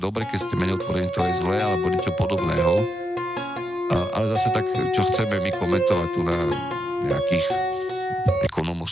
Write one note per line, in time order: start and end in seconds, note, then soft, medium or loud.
0.21 0.40 C#4 medium
0.41 0.79 F4 medium
0.80 1.18 C#5 medium
1.19 1.58 F#4 medium
1.59 1.97 F#4 medium
1.99 2.37 C#5 medium
2.38 2.57 F4 medium
2.58 2.77 C5 medium
2.78 3.16 F4 medium
3.17 3.36 F4 medium
3.37 3.56 C#4 medium
3.56 3.94 F4 medium
3.96 4.34 C#5 medium
4.35 4.73 F#4 medium
4.75 5.13 F#4 medium
5.14 5.52 C#5 medium
5.53 5.72 F4 medium
5.73 5.92 C5 medium
5.92 6.31 F4 medium
6.32 6.51 F4 medium
6.51 6.70 C#4 medium
6.71 7.09 F4 medium
7.11 7.49 C#5 medium
7.50 7.88 F#4 medium
7.89 8.27 F#4 medium
8.28 8.47 C#5 medium